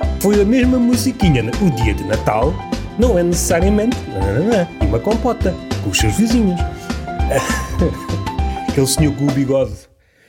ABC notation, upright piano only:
X:1
M:4/4
L:1/8
Q:"Swing" 1/4=201
K:C
V:1 name="Upright piano"
e6- e z | g4 a4 | b g2 z4 z | g4 a2 g2 |
e6- e z | g4 f3 f | g c'6 a | g g3 e2 e2 |]